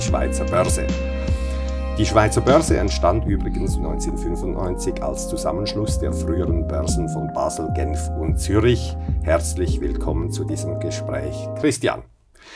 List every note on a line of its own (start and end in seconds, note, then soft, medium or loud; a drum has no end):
0.00 3.24 A#4 medium
0.00 2.49 C5 loud
0.00 3.24 G5 medium
0.05 0.50 C2 loud
0.05 3.23 G3 medium
0.05 3.23 A#3 medium
0.05 3.24 C4 medium
0.05 3.25 D#5 medium
0.05 3.25 C6 medium
0.05 kick loud
0.05 closed hi-hat medium
0.10 3.25 D#4 medium
0.10 0.16 G#4 medium
0.18 3.29 A#4 medium
0.48 0.67 C3 medium
0.48 closed hi-hat medium
0.68 1.26 C2 loud
0.68 kick medium
0.89 snare loud
0.89 closed hi-hat medium
1.28 2.64 C2 loud
1.28 kick medium
1.28 closed hi-hat medium
1.68 closed hi-hat medium
2.08 2.46 G5 medium
2.08 closed hi-hat medium
2.47 2.67 F5 medium
2.47 snare loud
2.47 closed hi-hat medium
2.68 3.26 C2 loud
2.68 3.24 D#5 medium
2.68 kick medium
2.88 open hi-hat medium
3.26 3.67 F1 loud
3.26 6.03 F3 medium
3.26 6.04 G#3 medium
3.26 6.04 C4 medium
3.26 6.05 G#4 medium
3.26 9.64 F5 medium
3.26 11.63 G5 medium
3.26 6.05 D#6 medium
3.26 kick loud
3.26 closed hi-hat medium
3.30 6.05 D#4 medium
3.30 3.37 F#4 medium
3.39 6.09 G5 medium
3.48 closed hi-hat soft
3.63 3.71 G4 medium
3.68 5.84 F1 loud
3.68 4.44 G#4 medium
3.68 kick loud
3.68 closed hi-hat medium
3.89 closed hi-hat medium
4.09 finger snap loud
4.09 closed hi-hat medium
4.28 closed hi-hat soft
4.43 4.50 C5 medium
4.47 4.90 A#4 medium
4.47 closed hi-hat medium
4.68 closed hi-hat soft
4.88 6.50 C5 medium
4.88 closed hi-hat medium
5.07 closed hi-hat soft
5.28 closed hi-hat medium
5.67 finger snap loud
5.67 closed hi-hat medium
5.88 6.46 D#2 loud
5.88 kick medium
5.88 closed hi-hat soft
6.05 9.23 F3 medium
6.05 9.24 A#3 medium
6.05 9.24 C4 medium
6.05 9.64 C5 medium
6.05 9.65 D#6 medium
6.05 closed hi-hat medium
6.10 9.25 D#4 medium
6.10 9.26 G4 medium
6.28 closed hi-hat soft
6.47 6.87 D#2 loud
6.47 6.90 D#5 loud
6.47 kick loud
6.47 closed hi-hat medium
6.68 closed hi-hat soft
6.87 7.27 D#3 loud
6.87 8.48 F5 loud
6.87 kick medium
6.87 closed hi-hat medium
7.09 closed hi-hat medium
7.29 finger snap loud
7.29 closed hi-hat medium
7.48 closed hi-hat soft
7.67 8.26 D#2 loud
7.67 closed hi-hat medium
7.88 closed hi-hat soft
8.08 closed hi-hat medium
8.28 9.05 D#2 loud
8.28 kick loud
8.28 closed hi-hat soft
8.48 closed hi-hat medium
8.87 finger snap loud
8.87 closed hi-hat medium
9.08 9.66 D#2 loud
9.08 kick medium
9.08 closed hi-hat soft
9.28 closed hi-hat medium
9.48 closed hi-hat soft
9.65 10.07 G#1 loud
9.65 11.63 A#3 medium
9.65 11.63 C4 medium
9.65 11.63 G4 medium
9.65 11.63 A#4 medium
9.65 11.63 A#5 medium
9.65 11.63 C6 medium
9.65 kick loud
9.65 closed hi-hat medium
9.70 11.63 D#4 medium
9.70 11.63 G#4 medium
9.88 closed hi-hat soft
10.08 11.63 G#2 loud
10.08 kick loud
10.08 closed hi-hat medium
10.29 closed hi-hat medium
10.49 11.25 D#5 loud
10.49 finger snap loud
10.49 closed hi-hat medium
10.68 closed hi-hat soft
10.88 closed hi-hat medium
11.08 closed hi-hat soft
11.28 11.63 D#5 loud
11.28 closed hi-hat medium
11.48 closed hi-hat soft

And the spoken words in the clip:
Schweizer Börse. Die Schweizer Börse entstand übrigens 1995 als Zusammenschluss der früheren Börsen von Basel, Genf und Zürich. Herzlich willkommen zu diesem Gespräch, Christian.